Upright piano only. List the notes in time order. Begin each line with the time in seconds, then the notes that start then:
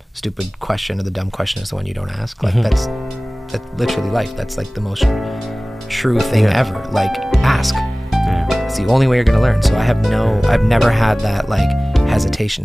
2.70 C2 C3 C4 G4 A4 E5
3.84 C4 G4 A4 E5
5.01 A1 A2 C#4 G4 A4 E5
6.15 C#4 G4 A4 E5
6.57 G5 E6
6.75 E5 C#6
6.94 C#5 A5
7.13 B4 G5
7.31 C3 C4 G4 A4 E5
8.47 C4 G4 A4 B4
9.63 A2 C#4 G4 A4 E5
10.78 C#4 G4 A4 G5
11.94 D3 C4 F4 A4 D5